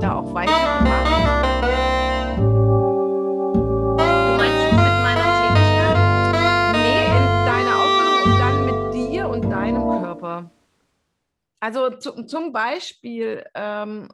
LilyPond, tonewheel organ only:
\new Staff \with { instrumentName = "Tonewheel organ" } { \time 12/8 \key g \dorian \tempo 4. = 51 <bes d' e'>2. <g cis' g'>2. | <a b f'>1. | <bes d' e'>8 r1 r4. | }